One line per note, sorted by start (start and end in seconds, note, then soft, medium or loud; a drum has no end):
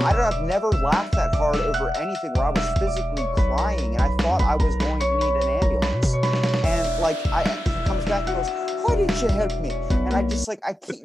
0.00 1.76 B4 medium
0.00 0.37 C#5 medium
0.00 1.05 B5 medium
0.00 0.37 C#6 medium
0.00 snare loud
0.00 closed hi-hat medium
0.06 closed hi-hat soft
0.11 0.50 E1 loud
0.11 0.73 E5 medium
0.11 0.72 E6 loud
0.11 kick loud
0.11 closed hi-hat medium
0.31 1.34 D5 medium
0.31 1.33 D6 medium
0.31 closed hi-hat medium
0.52 closed hi-hat medium
0.72 0.92 E1 loud
0.72 1.13 E5 medium
0.72 1.13 E6 medium
0.72 kick medium
0.72 closed hi-hat medium
0.92 finger snap medium
0.92 snare loud
0.92 closed hi-hat medium
1.13 1.32 E1 loud
1.13 1.53 E5 medium
1.13 1.53 E6 medium
1.13 kick medium
1.13 closed hi-hat medium
1.33 1.92 E1 loud
1.33 2.36 D5 medium
1.33 2.35 D6 medium
1.33 kick medium
1.33 closed hi-hat medium
1.53 1.95 E5 medium
1.53 1.94 E6 medium
1.53 snare medium
1.53 closed hi-hat medium
1.74 3.35 F#5 medium
1.74 2.80 F#6 loud
1.74 closed hi-hat medium
1.94 2.56 E5 medium
1.94 2.55 E6 medium
1.94 closed hi-hat medium
2.15 closed hi-hat medium
2.35 2.75 E1 loud
2.35 2.87 D5 medium
2.35 2.86 D6 medium
2.35 kick medium
2.35 closed hi-hat medium
2.55 4.28 E5 medium
2.55 3.69 E6 medium
2.55 finger snap medium
2.55 snare loud
2.55 closed hi-hat medium
2.76 3.35 E1 loud
2.76 kick medium
2.76 closed hi-hat medium
2.87 3.23 D5 medium
2.87 3.23 D6 medium
2.97 closed hi-hat medium
3.17 5.01 C#5 medium
3.17 4.43 C#6 medium
3.17 closed hi-hat medium
3.37 3.96 B1 loud
3.37 3.64 B4 medium
3.37 3.64 B5 loud
3.37 kick loud
3.37 closed hi-hat medium
3.58 4.05 A#4 medium
3.58 4.05 A#5 medium
3.58 closed hi-hat medium
3.78 closed hi-hat medium
3.99 4.31 B1 loud
3.99 4.40 B4 medium
3.99 4.39 B5 medium
3.99 kick medium
3.99 closed hi-hat medium
4.19 finger snap medium
4.19 snare loud
4.19 closed hi-hat medium
4.29 4.39 F#2 loud
4.39 4.59 B1 loud
4.39 4.66 B4 medium
4.39 4.66 B5 medium
4.39 kick medium
4.39 closed hi-hat medium
4.60 5.58 B1 loud
4.60 4.86 A#4 medium
4.60 4.86 A#5 medium
4.60 kick loud
4.60 closed hi-hat medium
4.80 5.22 B4 medium
4.80 5.21 B5 medium
4.80 snare medium
4.80 closed hi-hat medium
5.00 6.13 C#5 loud
5.00 6.13 C#6 loud
5.00 closed hi-hat medium
5.21 5.68 B4 medium
5.21 5.68 B5 medium
5.21 closed hi-hat medium
5.41 closed hi-hat medium
5.62 5.94 B1 loud
5.62 5.88 A#4 medium
5.62 5.88 A#5 medium
5.62 kick medium
5.62 closed hi-hat medium
5.82 6.23 B4 medium
5.82 6.23 B5 medium
5.82 finger snap medium
5.82 snare loud
5.82 closed hi-hat medium
5.93 6.02 B2 loud
6.03 6.62 B2 loud
6.03 kick medium
6.03 closed hi-hat medium
6.13 6.90 C#5 medium
6.13 6.90 C#6 medium
6.23 8.29 B4 medium
6.23 7.58 B5 medium
6.23 snare medium
6.23 closed hi-hat medium
6.33 snare medium
6.43 snare medium
6.43 closed hi-hat medium
6.43 open hi-hat medium
6.49 closed hi-hat medium
6.54 snare loud
6.54 closed hi-hat medium
6.59 closed hi-hat soft
6.64 7.03 E1 loud
6.64 7.26 E4 medium
6.64 7.25 E5 loud
6.64 kick loud
6.64 closed hi-hat medium
6.64 downlifter medium
6.84 7.87 D4 medium
6.84 7.87 D5 medium
6.84 closed hi-hat medium
7.05 closed hi-hat medium
7.25 7.45 E1 loud
7.25 7.67 E4 medium
7.25 7.66 E5 medium
7.25 kick medium
7.25 closed hi-hat medium
7.46 finger snap medium
7.46 snare loud
7.46 closed hi-hat medium
7.66 7.86 E1 loud
7.66 8.07 E4 medium
7.66 8.06 E5 medium
7.66 kick medium
7.66 closed hi-hat medium
7.86 8.45 E1 loud
7.86 8.89 D4 medium
7.86 8.88 D5 medium
7.86 kick medium
7.86 closed hi-hat medium
8.06 8.48 E4 medium
8.06 8.47 E5 medium
8.06 snare medium
8.06 closed hi-hat medium
8.27 10.45 F#4 medium
8.27 9.88 F#5 loud
8.27 closed hi-hat medium
8.48 9.08 E4 medium
8.48 9.08 E5 medium
8.48 closed hi-hat medium
8.68 closed hi-hat medium
8.88 9.28 E1 loud
8.88 9.40 D4 medium
8.88 9.39 D5 medium
8.88 kick medium
8.88 closed hi-hat medium
9.08 10.45 E4 medium
9.08 10.45 E5 medium
9.08 finger snap medium
9.08 snare loud
9.08 closed hi-hat medium
9.29 9.88 E1 loud
9.29 kick medium
9.29 closed hi-hat medium
9.39 9.76 D4 medium
9.39 9.76 D5 medium
9.50 closed hi-hat medium
9.70 10.45 C#4 medium
9.70 10.45 C#5 medium
9.70 closed hi-hat medium
9.90 10.45 B1 loud
9.90 10.16 B3 medium
9.90 10.16 B4 loud
9.90 kick loud
9.90 closed hi-hat medium
10.10 10.45 A#3 medium
10.10 10.45 A#4 medium
10.10 closed hi-hat medium
10.31 closed hi-hat medium